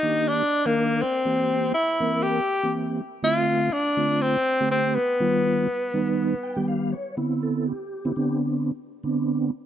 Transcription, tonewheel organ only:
0.03 0.43 D#3 medium
0.03 0.43 A#3 medium
0.03 0.43 D4 medium
0.03 0.43 G4 medium
0.65 1.03 D#3 medium
0.65 1.03 A#3 medium
0.65 1.03 D4 medium
0.65 1.04 A#4 medium
1.25 1.72 E3 medium
1.25 1.73 A#3 medium
1.25 1.73 C4 medium
1.25 1.73 G4 medium
2.00 2.40 E3 medium
2.00 2.40 A#3 medium
2.00 2.40 C4 medium
2.00 2.40 A#4 medium
2.63 3.01 E3 medium
2.63 3.01 A#3 medium
2.63 3.01 C4 medium
2.63 3.01 G4 medium
3.23 3.70 D3 medium
3.23 3.70 A3 medium
3.23 3.70 C4 medium
3.23 3.70 F4 medium
3.97 4.37 D3 medium
3.97 4.37 A3 medium
3.97 4.37 C4 medium
3.97 4.37 F4 medium
4.60 4.98 D3 medium
4.60 4.98 A3 medium
4.60 4.98 C4 medium
4.60 4.98 G4 medium
5.20 5.67 D#3 medium
5.20 5.67 G3 medium
5.20 5.67 B3 medium
5.20 5.67 F4 medium
5.94 6.34 D#3 medium
5.94 6.34 G3 medium
5.94 6.34 B3 medium
5.94 6.34 D#4 medium
6.43 6.66 G5 medium
6.56 6.95 D#3 medium
6.56 6.95 G3 medium
6.56 6.95 B3 medium
6.56 6.95 G4 medium
6.68 6.91 F5 medium
6.92 7.15 C#5 medium
7.17 7.72 D3 medium
7.17 7.72 B3 medium
7.17 7.73 C4 medium
7.17 7.73 E4 medium
7.43 7.66 A4 medium
7.68 8.37 G4 medium
8.05 8.12 D3 medium
8.05 8.12 B3 medium
8.05 8.12 C4 medium
8.05 8.12 E4 medium
8.16 8.71 D3 medium
8.16 8.71 B3 medium
8.16 8.72 C4 medium
8.16 8.72 D4 medium
9.04 9.50 D3 medium
9.04 9.51 B3 medium
9.04 9.50 C4 medium
9.04 9.51 D4 medium

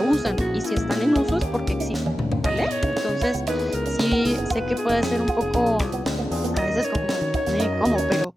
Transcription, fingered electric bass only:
0.12 0.23 C#2 medium
0.25 0.36 B1 medium
0.38 0.59 A#1 loud
0.77 0.87 A#1 medium
0.89 1.11 A#2 medium
1.29 1.39 A#1 medium
1.41 1.62 D#2 medium
1.67 1.88 C#2 medium
1.93 2.14 D#2 medium
2.18 2.39 D2 medium
2.44 2.66 C#2 loud
2.83 2.93 C#3 medium
2.96 muted fingered electric bass stroke soft
3.08 3.19 C#3 medium
3.34 3.47 C#2 medium
3.47 3.68 D#2 medium
3.73 3.94 C#2 medium
3.99 4.10 C#3 medium
4.25 4.35 C#2 medium
4.37 4.48 F#1 medium
4.51 4.72 F1 loud
4.89 5.00 F1 medium
5.02 5.23 F2 loud
5.40 5.51 F1 medium
5.54 5.80 A#1 medium
5.80 6.01 C2 medium
6.05 6.26 D2 medium
6.31 6.57 E2 medium
6.57 6.78 D#2 loud
6.95 7.06 D#3 medium
7.08 muted fingered electric bass stroke soft
7.21 7.31 D#3 medium
7.47 7.60 D#2 medium
7.60 7.81 F#2 medium
7.85 8.06 D#2 medium
8.11 8.21 D#3 medium

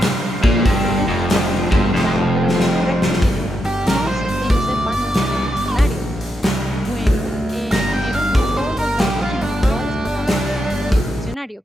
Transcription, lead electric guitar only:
3.65 3.86 G4 medium
3.87 4.07 A#4 medium
4.07 4.49 C5 medium
4.50 5.75 D5 medium
7.72 7.92 A#5 loud
7.94 8.14 G5 medium
8.14 8.35 F5 medium
8.36 8.56 D5 medium
8.57 8.78 C5 medium
8.79 8.99 A#4 medium
8.99 9.20 G4 medium
9.21 9.42 F4 medium
9.42 9.63 D4 medium
9.64 10.88 D4 medium

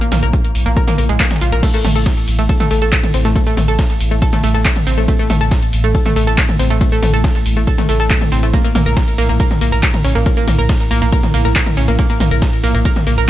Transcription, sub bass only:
0.12 0.22 A#1 loud
0.23 0.33 A#1 medium
0.55 0.65 A#1 loud
0.66 0.76 A#1 medium
0.98 1.09 A#1 loud
1.09 1.20 A#1 medium
1.41 1.52 A#1 loud
1.52 1.63 A#1 medium
1.85 1.95 A1 loud
1.96 2.06 A1 medium
2.28 2.38 A1 loud
2.39 2.49 A1 medium
2.71 2.81 A1 loud
2.82 2.92 A1 medium
3.14 3.24 A1 loud
3.25 3.35 A1 medium
3.57 3.68 A1 loud
3.68 3.79 A1 medium
4.00 4.11 A1 loud
4.11 4.22 A1 medium
4.43 4.54 A1 loud
4.55 4.65 A1 medium
4.87 4.97 A1 loud
4.98 5.08 A1 medium
5.30 5.40 A1 loud
5.41 5.51 A1 medium
5.73 5.83 A1 loud
5.84 5.94 A1 medium
6.16 6.27 A1 loud
6.27 6.38 A1 medium
6.59 6.70 A1 loud
6.70 6.81 A1 medium
7.02 7.13 A1 loud
7.13 7.24 A1 medium
7.46 7.56 A1 loud
7.57 7.67 A1 medium
7.89 7.99 A1 loud
8.00 8.10 A1 medium
8.32 8.42 A1 loud
8.43 8.53 A1 medium
8.75 8.86 A#1 loud
8.86 8.97 A#1 medium
9.18 9.28 A#1 loud
9.29 9.40 A#1 medium
9.61 9.72 A#1 loud
9.72 9.83 A#1 medium
10.05 10.15 A#1 loud
10.16 10.26 A#1 medium
10.48 10.58 A#1 loud
10.59 10.69 A#1 medium
10.91 11.01 A#1 loud
11.02 11.12 A#1 medium
11.34 11.44 A#1 loud
11.45 11.55 A#1 medium
11.77 11.88 A#1 loud
11.88 11.99 A#1 medium
12.20 12.31 A#1 loud
12.31 12.42 A#1 medium
12.63 12.74 A#1 loud
12.74 12.85 A#1 medium
13.07 13.17 A#1 loud
13.18 13.28 A#1 medium

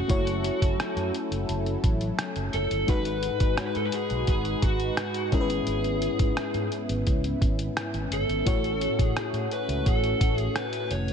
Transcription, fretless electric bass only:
0.09 0.49 F#1 loud
0.62 0.75 F#1 medium
0.79 muted fretless electric bass stroke soft
0.96 1.09 F#2 medium
1.31 1.44 F#1 medium
1.49 1.75 F#1 medium
1.84 2.10 A1 medium
2.36 2.49 F#1 medium
2.54 2.67 F#1 medium
2.71 2.84 G1 medium
2.88 3.28 G#1 medium
3.40 3.54 G#1 medium
3.76 3.89 G#2 medium
4.10 4.24 B1 medium
4.28 4.54 G#1 medium
4.62 4.89 G#1 medium
5.32 5.59 G#1 medium
5.67 6.06 G#1 loud
6.20 6.33 G#2 medium
6.37 muted fretless electric bass stroke soft
6.54 6.67 G#2 medium
6.89 7.02 G#1 medium
7.07 7.33 C#2 medium
7.42 7.68 G#1 medium
7.94 8.07 G#1 medium
8.11 8.24 G1 medium
8.28 8.42 G#1 medium
8.47 8.86 A1 loud
8.99 9.12 A1 medium
9.33 9.46 A2 medium
9.69 9.82 C#2 medium
9.86 10.12 A1 medium
10.21 10.47 A1 medium
10.91 11.12 F1 medium

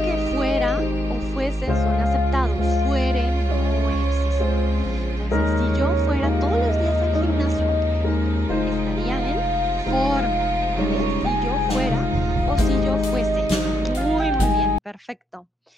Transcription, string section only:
0.00 1.64 D#3 medium
0.00 1.64 G#3 medium
0.00 1.64 C4 medium
0.00 1.64 G4 medium
1.67 8.45 C#3 medium
1.67 14.78 F3 medium
1.67 5.27 C#4 medium
1.67 5.27 F4 medium
5.30 8.45 A#3 medium
5.30 14.78 D#4 medium
8.49 14.78 C3 medium
8.49 12.54 F4 medium

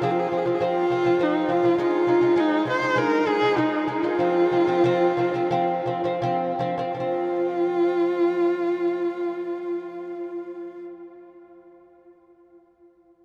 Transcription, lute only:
0.02 0.25 F3 loud
0.02 0.26 C4 loud
0.32 0.43 F3 medium
0.32 0.44 C4 medium
0.46 0.58 F3 medium
0.46 0.58 C4 medium
0.61 0.84 F3 loud
0.61 0.85 C4 loud
0.90 1.02 F3 medium
0.90 1.03 C4 medium
1.05 1.16 F3 medium
1.05 1.17 C4 medium
1.19 1.43 F3 medium
1.19 1.43 C4 loud
1.49 1.60 F3 medium
1.49 1.61 C4 medium
1.63 1.75 F3 medium
1.63 1.76 C4 medium
1.78 2.02 G#3 medium
1.78 2.02 D#4 loud
2.07 2.19 G#3 medium
2.07 2.20 D#4 medium
2.21 2.33 G#3 medium
2.21 2.34 D#4 medium
2.36 2.60 G#3 medium
2.36 2.61 D#4 loud
2.65 2.78 G#3 medium
2.65 2.79 D#4 medium
2.81 2.93 G#3 medium
2.81 2.94 D#4 medium
2.96 3.20 G#3 loud
2.96 3.21 D#4 loud
3.26 3.39 G#3 medium
3.26 3.39 D#4 medium
3.42 3.54 G#3 medium
3.42 3.55 D#4 medium
3.57 3.82 G#3 medium
3.57 3.82 D#4 loud
3.87 4.00 G#3 medium
3.87 4.01 D#4 medium
4.03 4.16 G#3 medium
4.03 4.17 D#4 medium
4.19 4.45 F3 medium
4.19 4.45 C4 loud
4.51 4.65 F3 medium
4.51 4.65 C4 medium
4.67 4.81 F3 medium
4.67 4.81 C4 loud
4.84 5.11 F3 loud
4.84 5.12 C4 loud
5.17 5.31 F3 medium
5.17 5.32 C4 medium
5.34 5.48 F3 medium
5.34 5.49 C4 loud
5.51 5.79 F3 loud
5.51 5.80 C4 loud
5.86 6.01 F3 medium
5.86 6.02 C4 medium
6.04 6.19 F3 medium
6.04 6.20 C4 loud
6.22 6.52 F3 loud
6.22 6.53 C4 loud
6.59 6.75 F3 medium
6.59 6.75 C4 loud
6.78 6.94 F3 medium
6.78 6.94 C4 medium
6.95 11.01 F3 medium
7.00 11.06 C4 medium

